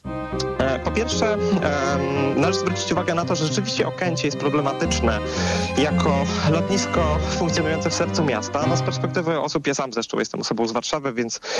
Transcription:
<<
  \new Staff \with { instrumentName = "Violin" } { \time 2/4 \key c \minor \tempo 4 = 113 g''8 g''8 g''8 g''8 | d''8 d''8 d''8 d''8 | ees''8 ees''8 d''8 d''8 | ees''8 ees''8 ees''8 d''8 |
ees''8 g''8 f''8 ees''8 | aes''8. g''16 f''8 ees''8 | d''8 f''8 ees''8 g''8 | f''8. ees''16 d''4 |
c''8 r4. | }
  \new Staff \with { instrumentName = "Violin" } { \time 2/4 \key c \minor c''8 c''8 c''8 c''8 | c''8 c''8 c''8 c''8 | c''8 c''8 b'8 b'8 | c''8 c''8 c''8 c''8 |
c''2~ | c''2 | b'4 c''4~ | c''4 b'8 r8 |
g'8 r4. | }
  \new Staff \with { instrumentName = "Viola" } { \time 2/4 \key c \minor ees'8 g'8 f'8 ees'8 | aes'8. g'16 f'4 | ees'8 g'8 f'8 d'8 | c'4 r4 |
g16 c'16 ees'16 g'16 g16 c'16 ees'16 g'16 | f16 aes16 c'16 d'16 c'16 aes16 f16 aes16 | d16 g16 b16 d'16 c16 ees16 g16 c'16 | ees16 g16 c'16 ees'16 g16 b16 d'16 f'16 |
ees'8 r4. | }
  \new Staff \with { instrumentName = "Cello" } { \clef bass \time 2/4 \key c \minor c,8 c,8 ees,8 ees,8 | f,8 f,8 f,8 f,8 | g,8 g,8 g,8 g,8 | c8 c8 c8 c8 |
c4 ees,4 | f,4 f,4 | g,4 ees,4 | g,4 g,4 |
c8 r4. | }
>>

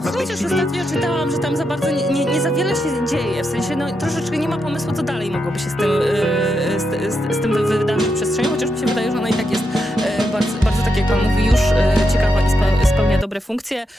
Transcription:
<<
  \new Staff \with { instrumentName = "Violin section" } { \time 6/8 \key fis \major \tempo 4. = 45 r2. | r2. | r2. | r2. |
ais''2. | }
  \new Staff \with { instrumentName = "Electric slide guitar" } { \time 6/8 \key fis \major r8 fis'8 ais'4 cis''8 b'8 | ais'2~ ais'8 r8 | r8 gis'8 b'4~ b'16 ais'16 gis'8 | fis'2~ fis'8 r8 |
r8 ais'8 dis''4 r8 cis''8 | }
  \new Staff \with { instrumentName = "Analog synth pad" } { \clef bass \time 6/8 \key fis \major r2. | r2. | r2. | r2. |
<cis fis ais fis'>2. | }
  \new Staff \with { instrumentName = "Upright piano" } { \clef bass \time 6/8 \key fis \major fis,8 cis8 ais,8 cis8 fis8 cis8 | dis,8 ais,8 fis8 ais,8 dis8 ais,8 | cis,8 gis,8 eis8 gis,8 cis8 gis,8 | dis,8 b,8 fis8 b,8 <dis fis''>8 <b, dis''>8 |
fis8 cis'8 fis'8 cis'4. | }
  \new Staff \with { instrumentName = "Upright bass" } { \clef bass \time 6/8 \key fis \major r2. | r2. | r2. | r2. |
fis,,4 fis,,4. fis,,8 | }
  \new DrumStaff \with { instrumentName = "Drums" } \drummode { \time 6/8 r4. r4. | r4. r4. | r4. r4. | sn8 sn8 sn8 sn16 sn16 sn16 sn16 sn16 sn16 |
<cymc bd>8 cymr8 <bd cymr>8 <cymr sn>8 cymr8 <bd cymr>8 | }
>>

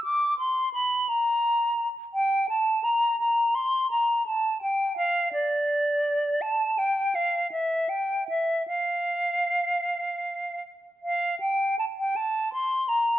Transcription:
\new Staff \with { instrumentName = "Flute" } { \time 6/8 \key bes \lydian \tempo 4. = 55 d'''8 c'''8 b''8 bes''4 r8 | \key f \major g''8 a''8 bes''8 bes''8 c'''8 bes''8 | a''8 g''8 f''8 d''4. | a''8 g''8 f''8 e''8 g''8 e''8 |
f''2~ f''8 r8 | \key g \dorian f''8 g''8 a''16 g''16 a''8 c'''8 bes''8 | }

